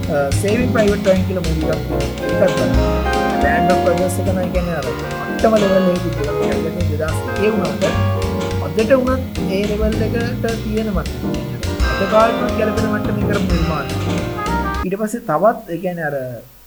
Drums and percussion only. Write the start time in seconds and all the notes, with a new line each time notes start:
0.03 ride
0.31 hi-hat pedal, ride
0.48 ride
0.77 snare
0.87 hi-hat pedal, ride
1.04 snare, ride
1.16 ride
1.44 hi-hat pedal, ride
1.61 ride
1.73 ride
2.00 hi-hat pedal, ride
2.17 ride
2.29 ride
2.46 snare
2.57 hi-hat pedal, ride
2.74 kick, crash
3.13 hi-hat pedal, ride
3.30 ride
3.41 ride
3.70 hi-hat pedal, ride
3.86 ride
3.97 ride
4.26 hi-hat pedal, mid tom
4.43 mid tom
4.54 kick, crash
4.82 hi-hat pedal, ride
4.99 ride
5.11 ride
5.39 hi-hat pedal, ride
5.56 snare, ride
5.95 hi-hat pedal, ride
6.12 ride
6.24 ride
6.41 snare
6.52 hi-hat pedal, ride
6.80 ride
7.08 hi-hat pedal, ride
7.36 ride
7.65 hi-hat pedal, ride
7.81 snare, ride
8.22 hi-hat pedal, ride
8.39 snare
8.51 ride
8.79 hi-hat pedal, ride
9.07 ride
9.35 hi-hat pedal, ride
9.63 snare, ride
9.81 kick
9.92 hi-hat pedal, ride
10.20 ride
10.48 hi-hat pedal, ride
10.77 ride
10.94 kick
11.05 hi-hat pedal, ride
11.34 ride
11.63 hi-hat pedal, ride
11.79 kick, crash
12.08 snare
12.20 hi-hat pedal, ride
12.49 ride
12.77 hi-hat pedal, mid tom
13.04 mid tom
13.21 floor tom
13.32 snare, hi-hat pedal
13.49 kick, crash
13.89 hi-hat pedal, ride
13.99 snare
14.08 snare
14.18 ride
14.46 hi-hat pedal, ride
14.74 ride